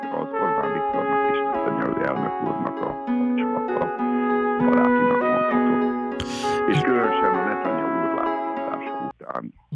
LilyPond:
<<
  \new Staff \with { instrumentName = "Flugelhorn" } { \time 5/8 \key cis \minor \tempo 4 = 98 r8 a'8 gis'8 gis'4 | e'4 fis'8 e'8. r16 | r8 a'8 gis'8 gis'4 | b'4 dis''8 gis'8. r16 |
r8 gis'8 fis'8 a'8 fis'8 | e'2 r8 | }
  \new Staff \with { instrumentName = "Harp" } { \time 5/8 \key cis \minor cis'4 gis'8 cis'8 gis'8 | cis'4 gis'8 cis'8 gis'8 | b4 fis'8 b8 gis'8 | b4 fis'8 b8 gis'8 |
cis'4 fis'8 cis'8 gis'8 | cis'4 gis'8 cis'8 gis'8 | }
>>